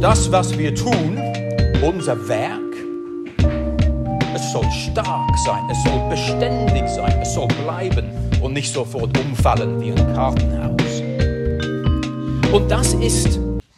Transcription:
Already playing: B2 G#3 D#4 F4 B4
0.08 A#1 A#2 G3 D4, kick, closed hi-hat
0.13 A#4
0.36 closed hi-hat
0.53 closed hi-hat
0.77 A1
0.92 finger snap, snare, closed hi-hat
1.17 D5 F5
1.33 A#4 D5, closed hi-hat
1.58 A#1 G4 A#4, kick, closed hi-hat
1.74 G4, kick, snare
1.99 D4 F4
3.39 C2 C3 A#3 D#4, kick, closed hi-hat
3.44 D5
3.79 D#5, kick, closed hi-hat
4.05 A#1 G5
4.21 finger snap, snare, closed hi-hat
4.62 A5, kick, closed hi-hat
4.87 D#2
5.04 A#5, closed hi-hat
5.29 kick
5.45 closed hi-hat
5.70 C2 G#5
5.84 B1 B2 B3 G#4, finger snap, snare, closed hi-hat
5.89 D#5
6.25 B2 B3 G#4 F5, closed hi-hat
6.30 D#5
6.66 A#1 A#2 A#3 G4, kick, closed hi-hat
6.71 D5
7.08 kick, closed hi-hat
7.34 A1
7.50 finger snap, snare, closed hi-hat
7.91 kick, closed hi-hat
8.16 A#1
8.32 kick, closed hi-hat
8.74 closed hi-hat
8.99 C2
9.15 finger snap, snare, closed hi-hat
9.39 kick
9.54 A#2 A#3 G4, closed hi-hat
9.59 A#4
9.95 C2 C3 A#3 D#4, kick, closed hi-hat
10.00 D5
10.37 kick, closed hi-hat
10.63 A#1
10.79 A#4 D5, finger snap, snare, closed hi-hat
11.03 C5
11.19 G4 A#4, kick, closed hi-hat
11.45 D#2
11.60 D#4 G4, closed hi-hat
11.84 C4 D#4, kick
12.03 closed hi-hat
12.28 C2
12.41 B1 B2 G#3 D#4, finger snap, snare
12.45 B4, closed hi-hat
12.82 B2 G#3 D#4, closed hi-hat
12.86 F4
13.23 A#1 A#2 G3 D4, kick, closed hi-hat
13.28 A#4

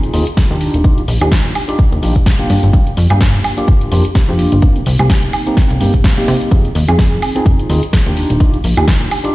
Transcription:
Already playing: C4 D#4 F4 G#4
0.03 closed hi-hat
0.13 D#2 C4 D#4 F4 G#4, open hi-hat
0.27 closed hi-hat
0.37 kick, snare, closed hi-hat
0.50 D#2 D4 D#4 F4 G4
0.61 open hi-hat
0.74 D#1, closed hi-hat
0.84 D4 D#4 F4 G4, kick, closed hi-hat
0.98 A#1, closed hi-hat
1.08 A#1, open hi-hat
1.21 D#2 D4 D#4 F4 G4, closed hi-hat, high woodblock
1.32 kick, snare, closed hi-hat
1.55 open hi-hat, high woodblock
1.68 D4 D#4 F4 G4, closed hi-hat
1.79 kick, closed hi-hat
1.92 D#2, closed hi-hat
2.02 A#1 D4 D#4 F4 G4, open hi-hat
2.16 kick, closed hi-hat
2.26 kick, snare, closed hi-hat
2.39 A#3 D4 F4 G4
2.50 G2, open hi-hat
2.63 G1, closed hi-hat
2.73 G2 A#3 D4 F4 G4, kick, closed hi-hat
2.87 closed hi-hat
2.97 F2, open hi-hat
3.10 G2 A#3 D4 F4 G4, closed hi-hat, high woodblock
3.21 kick, snare, closed hi-hat
3.44 open hi-hat, high woodblock
3.57 A#3 D4 F4 G4, closed hi-hat
3.68 G1, kick, closed hi-hat
3.81 closed hi-hat
3.91 F2 A#3 D4 F4 G4, open hi-hat
4.05 closed hi-hat
4.15 kick, snare, closed hi-hat
4.28 F2 A#3 D4 F4 G4
4.39 open hi-hat
4.52 G1, closed hi-hat
4.62 A#3 C4 D#4 G4, kick, closed hi-hat
4.76 C2, closed hi-hat
4.86 C2, open hi-hat
4.99 C2 A#3 C4 D#4 G4, closed hi-hat, high woodblock
5.10 kick, snare, closed hi-hat
5.33 open hi-hat, high woodblock
5.46 A#3 C4 D#4 G4, closed hi-hat
5.57 kick, snare, closed hi-hat
5.70 C2, closed hi-hat
5.80 G2 A#3 C4 D#4 G4, open hi-hat
5.94 kick, closed hi-hat
6.04 kick, snare, closed hi-hat
6.17 A#3 C4 D#4 G4
6.28 C3, open hi-hat
6.41 closed hi-hat
6.51 F2 C4 D#4 F4 G#4, kick, closed hi-hat
6.65 closed hi-hat
6.75 D#2, open hi-hat
6.88 F2 C4 D#4 F4 G#4, closed hi-hat, high woodblock
6.99 kick, snare, closed hi-hat
7.22 open hi-hat, high woodblock
7.35 C4 D#4 F4 G#4, closed hi-hat
7.46 F1, kick, closed hi-hat
7.59 closed hi-hat
7.69 D#2 C4 D#4 F4 G#4, open hi-hat
7.83 closed hi-hat
7.93 kick, snare, closed hi-hat
8.06 D#2 D4 D#4 F4 G4
8.17 open hi-hat
8.30 D#1, closed hi-hat
8.40 D4 D#4 F4 G4, kick, closed hi-hat
8.54 A#1, closed hi-hat
8.64 A#1, open hi-hat
8.77 D#2 D4 D#4 F4 G4, closed hi-hat, high woodblock
8.88 kick, snare, closed hi-hat
9.11 open hi-hat, high woodblock
9.24 D4 D#4 F4 G4, closed hi-hat

